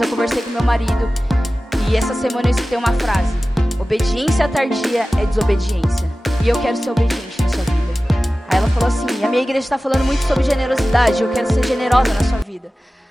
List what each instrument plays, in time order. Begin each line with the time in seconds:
Already playing: synth stab A#3 D4 F4
0.04 snare
0.17 synth stab A#3 D4 F4
0.32 cross-stick, snare
0.60 808-style bass A#1, synth stab A#3 D4 F4, kick
0.88 808-style bass F1, synth stab A3 C4 F4, kick, closed hi-hat
1.16 closed hi-hat
1.30 808-style bass A1, synth stab A3 C4 F4, kick
1.45 closed hi-hat
1.73 808-style bass F1, synth stab A3 C4 F4, snare, closed hi-hat
1.87 kick
2.01 synth stab A3 C4 F4, closed hi-hat
2.30 closed hi-hat
2.44 synth stab A3 C4 F4, kick
2.58 snare, closed hi-hat
2.86 808-style bass F1, synth stab A3 C4 F4, closed hi-hat
3.00 snare
3.14 808-style bass F1, synth stab A3 C4 F4, kick, closed hi-hat
3.43 closed hi-hat
3.57 808-style bass A1, synth stab A3 C4 F4, kick
3.71 closed hi-hat
3.99 808-style bass F1, synth stab A3 C4 F4, closed hi-hat
4.28 synth stab A3 C4 F4, kick, closed hi-hat
4.57 closed hi-hat
4.70 synth stab A3 C4 F4
4.84 snare, closed hi-hat
5.12 808-style bass F1, synth stab A3 C4 F4, kick, closed hi-hat
5.41 808-style bass A#1, synth stab A#3 D4 F4, kick, closed hi-hat
5.69 closed hi-hat
5.83 808-style bass D2, synth stab A#3 D4 F4, kick
5.98 closed hi-hat
6.26 808-style bass A#1, synth stab A#3 D4 F4, snare, closed hi-hat
6.40 kick
6.54 synth stab A#3 D4 F4, closed hi-hat
6.83 closed hi-hat
6.96 synth stab A#3 D4 F4, kick
7.11 snare, closed hi-hat
7.39 808-style bass A#1, synth stab A#3 D4 F4, closed hi-hat
7.53 snare
7.67 808-style bass A#1, synth stab A#3 D4 F4, kick, closed hi-hat
7.96 closed hi-hat
8.10 808-style bass D2, synth stab A#3 D4 F4, kick
8.24 closed hi-hat
8.52 808-style bass A#1, synth stab A#3 D4 F4, snare, closed hi-hat
8.67 kick
8.80 synth stab A#3 D4 F4, kick, closed hi-hat
9.09 snare, closed hi-hat
9.23 synth stab A#3 D4 F4
9.93 808-style bass F1, accordion C3 F3 A3 F4, synth stab A3 C4 F4, kick, closed hi-hat, crash
10.22 closed hi-hat
10.36 808-style bass A1, synth stab A3 C4 F4, marimba C5, kick
10.50 closed hi-hat
10.79 808-style bass F1, synth stab A3 C4 F4, marimba A4, snare, closed hi-hat
10.93 kick
11.07 synth stab A3 C4 F4, marimba C5, closed hi-hat
11.36 closed hi-hat
11.49 synth stab A3 C4 F4, marimba A4, kick
11.63 snare, closed hi-hat
11.92 808-style bass F1, synth stab A3 C4 F4, closed hi-hat
12.06 snare
12.20 808-style bass F1, synth stab A3 C4 F4, kick, closed hi-hat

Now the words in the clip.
eu conversei com meu marido e essa semana eu escutei uma frase: Obediência tardia é desobediência. E eu quero ser obediente na sua vida. Aí ela falou assim: A minha igreja está falando muito sobre generosidade. Eu quero ser generosa na sua vida.